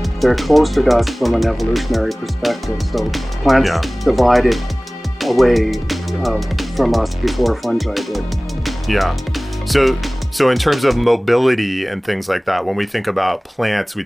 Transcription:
0.00 0.38 F1 loud
0.00 11.04 F3 medium
0.00 11.04 G#3 medium
0.00 11.04 C4 medium
0.00 1.40 G#4 medium
0.04 kick loud
0.04 closed hi-hat medium
0.22 closed hi-hat loud
0.30 kick medium
0.39 0.55 D#1 medium
0.39 snare loud
0.39 closed hi-hat medium
0.48 cross-stick soft
0.56 1.07 G1 loud
0.56 closed hi-hat loud
0.73 closed hi-hat medium
0.91 closed hi-hat loud
0.99 kick loud
0.99 cross-stick soft
1.08 snare loud
1.08 closed hi-hat medium
1.25 1.41 C2 loud
1.25 open hi-hat medium
1.34 cross-stick medium
1.42 1.93 F1 loud
1.42 6.92 G4 loud
1.42 kick loud
1.42 closed hi-hat medium
1.60 closed hi-hat medium
1.77 snare loud
1.77 closed hi-hat medium
1.85 cross-stick soft
1.94 kick loud
1.94 cross-stick soft
1.94 closed hi-hat loud
2.11 closed hi-hat medium
2.29 kick loud
2.29 closed hi-hat medium
2.46 snare loud
2.46 closed hi-hat medium
2.55 cross-stick soft
2.63 3.13 F1 loud
2.63 cross-stick soft
2.63 open hi-hat medium
2.80 kick loud
2.80 closed hi-hat medium
2.98 closed hi-hat medium
3.06 kick medium
3.15 3.65 F1 loud
3.15 snare loud
3.15 closed hi-hat medium
3.23 cross-stick soft
3.32 closed hi-hat medium
3.49 closed hi-hat medium
3.67 closed hi-hat medium
3.75 kick loud
3.75 cross-stick soft
3.84 4.17 G#1 loud
3.84 snare loud
3.84 closed hi-hat medium
4.01 open hi-hat medium
4.10 cross-stick medium
4.18 4.69 F1 loud
4.18 kick loud
4.18 closed hi-hat medium
4.35 closed hi-hat medium
4.53 snare loud
4.53 closed hi-hat medium
4.61 cross-stick soft
4.70 kick loud
4.70 cross-stick soft
4.70 closed hi-hat loud
4.87 closed hi-hat medium
5.04 kick loud
5.04 closed hi-hat medium
5.22 snare loud
5.22 closed hi-hat medium
5.30 cross-stick soft
5.39 5.89 F1 loud
5.39 cross-stick soft
5.39 open hi-hat medium
5.56 kick loud
5.56 closed hi-hat medium
5.73 closed hi-hat medium
5.82 kick medium
5.91 6.24 F2 loud
5.91 snare loud
5.91 closed hi-hat medium
5.99 cross-stick soft
6.08 closed hi-hat medium
6.25 6.73 F1 loud
6.25 closed hi-hat medium
6.42 closed hi-hat medium
6.51 kick loud
6.51 cross-stick soft
6.60 snare loud
6.60 closed hi-hat medium
6.73 6.93 E1 loud
6.73 open hi-hat medium
6.85 cross-stick medium
6.94 7.44 F1 loud
6.94 11.04 D#4 loud
6.94 kick loud
6.94 closed hi-hat medium
7.11 closed hi-hat medium
7.29 snare loud
7.29 closed hi-hat medium
7.37 cross-stick soft
7.46 kick loud
7.46 cross-stick soft
7.46 closed hi-hat medium
7.63 closed hi-hat medium
7.80 kick loud
7.80 closed hi-hat medium
7.98 snare loud
7.98 closed hi-hat medium
8.06 cross-stick soft
8.15 8.65 F1 loud
8.15 cross-stick soft
8.15 open hi-hat medium
8.32 kick loud
8.32 closed hi-hat medium
8.49 closed hi-hat medium
8.58 kick medium
8.66 9.17 F1 loud
8.66 snare loud
8.66 closed hi-hat medium
8.75 cross-stick soft
8.84 closed hi-hat loud
9.01 closed hi-hat medium
9.18 closed hi-hat medium
9.27 kick loud
9.27 cross-stick soft
9.36 9.69 G#1 loud
9.36 snare loud
9.36 closed hi-hat medium
9.53 open hi-hat medium
9.61 cross-stick medium
9.70 10.20 F1 loud
9.70 kick loud
9.70 closed hi-hat medium
9.87 closed hi-hat loud
10.04 snare loud
10.04 closed hi-hat medium
10.13 cross-stick soft
10.22 kick loud
10.22 cross-stick soft
10.22 closed hi-hat loud
10.39 closed hi-hat medium
10.56 kick loud
10.56 closed hi-hat medium
10.73 snare loud
10.73 closed hi-hat medium
10.82 cross-stick soft
10.91 11.04 F1 loud
10.91 cross-stick soft
10.91 open hi-hat medium

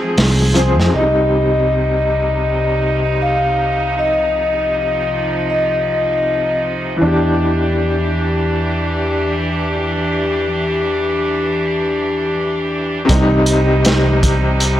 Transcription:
0.00 0.49 F3 medium
0.00 0.89 F3 medium
0.00 0.52 C4 medium
0.00 0.89 C4 medium
0.00 0.54 G#4 loud
0.00 0.89 G#4 medium
0.17 0.79 C2 medium
0.17 snare loud
0.17 open hi-hat medium
0.54 0.68 F3 medium
0.54 0.69 C4 medium
0.54 closed hi-hat medium
0.59 0.70 G#4 medium
0.79 0.92 F2 loud
0.79 snare soft
0.89 6.95 C3 medium
0.94 6.98 C2 medium
0.94 6.97 C3 medium
0.94 6.97 G3 medium
0.94 3.94 G3 medium
0.94 6.97 D#4 medium
0.94 3.29 D#5 medium
0.99 7.00 D#4 medium
3.22 4.00 F5 medium
3.97 6.98 F3 medium
3.97 5.49 D#5 medium
5.50 6.59 D#5 medium
6.97 13.03 E3 medium
7.01 13.06 E2 medium
7.01 13.05 E3 medium
7.01 13.05 D4 medium
7.01 13.05 G4 medium
7.07 13.08 G4 medium
13.05 14.80 C3 loud
13.05 14.80 C3 medium
13.05 14.80 G3 medium
13.05 14.80 D#4 medium
13.09 14.80 C2 medium
13.09 14.80 G3 medium
13.09 kick loud
13.09 closed hi-hat medium
13.15 14.80 D#4 loud
13.46 closed hi-hat medium
13.85 snare loud
13.85 closed hi-hat medium
14.23 kick medium
14.23 closed hi-hat medium
14.60 closed hi-hat medium

